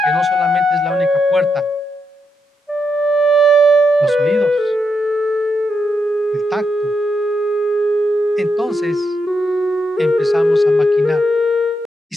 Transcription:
0.04 0.89 F#5 loud
0.90 1.78 C#5 medium
2.69 4.10 D5 loud
4.09 4.60 B4 medium
4.58 5.71 A4 medium
5.69 8.67 G#4 medium
8.67 9.22 F4 medium
9.27 9.99 F#4 medium
9.98 10.19 A#4 medium
10.18 11.06 G#4 medium
11.05 11.77 A#4 loud

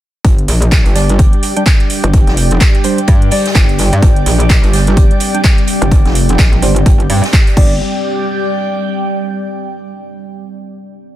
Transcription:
0.25 0.47 G1 loud
0.25 7.53 G3 medium
0.25 3.99 D4 medium
0.25 7.56 G4 medium
0.25 7.53 D5 medium
0.25 kick loud
0.25 closed hi-hat medium
0.25 closed hi-hat loud
0.38 7.57 D5 medium
0.38 closed hi-hat soft
0.47 0.83 A#1 loud
0.47 7.57 G5 medium
0.47 snare soft
0.47 closed hi-hat medium
0.47 open hi-hat loud
0.62 closed hi-hat medium
0.72 kick loud
0.72 snare loud
0.72 clap loud
0.72 closed hi-hat medium
0.86 1.31 G1 medium
0.86 closed hi-hat soft
0.95 1.53 G3 medium
0.95 1.53 D4 medium
0.95 1.53 D5 medium
0.95 snare medium
0.95 closed hi-hat medium
0.95 open hi-hat medium
1.09 closed hi-hat medium
1.19 kick loud
1.19 closed hi-hat medium
1.33 closed hi-hat soft
1.43 closed hi-hat medium
1.43 open hi-hat loud
1.56 1.63 G3 loud
1.56 1.63 D4 medium
1.56 1.63 G5 loud
1.56 closed hi-hat medium
1.66 kick loud
1.66 snare loud
1.66 clap loud
1.66 closed hi-hat medium
1.80 closed hi-hat soft
1.90 closed hi-hat medium
1.90 open hi-hat medium
2.04 2.25 G1 loud
2.04 closed hi-hat medium
2.13 kick loud
2.13 closed hi-hat loud
2.13 closed hi-hat medium
2.27 2.59 F1 medium
2.27 snare soft
2.27 closed hi-hat soft
2.37 closed hi-hat medium
2.37 open hi-hat loud
2.51 closed hi-hat medium
2.61 kick loud
2.61 snare loud
2.61 clap loud
2.61 closed hi-hat medium
2.75 closed hi-hat soft
2.84 2.99 G3 medium
2.84 2.99 D4 medium
2.84 2.99 C5 medium
2.84 closed hi-hat medium
2.84 open hi-hat loud
2.98 closed hi-hat medium
3.07 3.30 G2 loud
3.07 kick loud
3.07 closed hi-hat loud
3.07 closed hi-hat medium
3.22 closed hi-hat soft
3.31 3.46 G3 medium
3.31 3.46 D4 medium
3.31 3.46 D5 medium
3.31 open hi-hat medium
3.31 open hi-hat loud
3.46 snare medium
3.46 closed hi-hat medium
3.55 3.91 G1 loud
3.55 kick loud
3.55 snare loud
3.55 clap loud
3.55 closed hi-hat medium
3.68 closed hi-hat soft
3.78 snare soft
3.78 closed hi-hat medium
3.78 open hi-hat loud
3.93 4.01 G2 loud
3.93 closed hi-hat medium
4.03 4.25 G1 loud
4.03 7.53 C4 medium
4.03 kick loud
4.03 closed hi-hat medium
4.16 closed hi-hat soft
4.26 4.61 A#1 loud
4.26 snare soft
4.26 closed hi-hat medium
4.26 open hi-hat loud
4.40 closed hi-hat medium
4.50 kick loud
4.50 snare loud
4.50 clap loud
4.50 closed hi-hat medium
4.63 5.09 G1 loud
4.63 closed hi-hat soft
4.73 5.31 G3 medium
4.73 5.31 D4 medium
4.73 5.31 D5 medium
4.73 snare medium
4.73 closed hi-hat medium
4.73 open hi-hat loud
4.87 closed hi-hat medium
4.97 kick loud
4.97 closed hi-hat medium
5.11 closed hi-hat soft
5.20 closed hi-hat medium
5.20 open hi-hat loud
5.34 5.41 G3 medium
5.34 5.41 D4 medium
5.34 5.41 G5 loud
5.34 closed hi-hat medium
5.44 kick loud
5.44 snare loud
5.44 clap loud
5.44 closed hi-hat medium
5.58 closed hi-hat soft
5.67 closed hi-hat medium
5.67 open hi-hat loud
5.82 6.03 G1 loud
5.82 closed hi-hat medium
5.91 kick loud
5.91 closed hi-hat medium
6.05 6.37 F1 loud
6.05 snare soft
6.05 closed hi-hat soft
6.15 closed hi-hat medium
6.15 open hi-hat loud
6.29 closed hi-hat medium
6.39 6.61 A#1 medium
6.39 kick loud
6.39 snare loud
6.39 clap loud
6.39 closed hi-hat medium
6.53 closed hi-hat soft
6.62 6.84 G1 loud
6.62 6.77 G3 medium
6.62 6.77 D4 medium
6.62 6.77 C5 medium
6.62 closed hi-hat medium
6.62 open hi-hat loud
6.76 closed hi-hat medium
6.86 7.08 G1 loud
6.86 kick loud
6.86 closed hi-hat medium
7.00 closed hi-hat soft
7.10 7.21 G2 loud
7.10 7.24 G3 medium
7.10 7.24 D4 medium
7.10 7.24 D5 medium
7.10 open hi-hat loud
7.10 open hi-hat medium
7.24 snare soft
7.24 closed hi-hat medium
7.33 kick loud
7.33 snare loud
7.33 clap loud
7.33 closed hi-hat medium
7.47 closed hi-hat soft
7.57 7.79 G1 loud
7.57 7.75 G3 medium
7.57 7.75 D4 medium
7.57 9.42 G4 medium
7.57 7.75 D5 loud
7.57 kick loud
7.57 crash medium
7.66 9.42 D5 medium
7.96 9.66 G5 medium

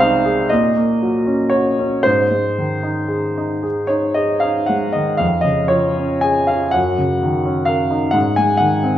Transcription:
0.00 0.46 C2 medium
0.00 0.53 C3 soft
0.00 0.53 G#3 medium
0.00 0.16 C4 medium
0.00 0.41 D#4 soft
0.00 0.52 C5 medium
0.00 0.50 F5 medium
0.25 0.51 G#4 soft
0.49 2.03 A#2 medium
0.49 1.54 D#5 medium
0.76 1.18 A#3 soft
1.02 1.44 F#3 soft
1.26 1.69 C#4 soft
1.50 1.95 F#4 soft
1.50 2.04 C#5 medium
1.79 2.06 C#4 soft
2.03 5.19 G#2 medium
2.03 3.89 C5 medium
2.31 2.74 G#3 soft
2.58 3.01 D#3 soft
2.83 3.26 D#4 soft
3.08 3.52 G#4 soft
3.38 3.80 D#4 soft
3.63 4.06 G#4 soft
3.87 4.33 D#4 soft
3.87 4.16 C#5 medium
4.14 4.60 G#4 soft
4.14 4.43 D#5 medium
4.40 4.87 D#4 soft
4.40 4.69 F5 medium
4.66 5.12 G#3 soft
4.66 4.95 F#5 medium
4.93 5.22 D#3 soft
4.93 5.21 D#5 medium
5.17 6.68 F2 soft
5.17 5.45 F5 medium
5.41 5.86 C#3 soft
5.41 5.70 D#5 medium
5.68 6.12 F3 soft
5.68 6.21 C#5 medium
5.98 6.39 C#4 soft
6.21 6.64 G#4 soft
6.21 6.48 G#5 medium
6.47 6.75 F4 soft
6.47 6.73 F5 medium
6.71 8.11 F#2 medium
6.71 7.67 F#5 medium
6.98 7.36 C#3 soft
7.23 7.59 D#3 soft
7.45 7.82 C#4 soft
7.65 8.05 A#4 soft
7.65 8.13 F5 medium
7.91 8.14 D#4 soft
8.11 8.98 G#2 medium
8.11 8.36 F#5 medium
8.36 8.75 G#3 soft
8.36 8.60 G#5 medium
8.57 8.97 D#3 soft
8.57 8.98 F#5 medium
8.84 8.98 C4 soft

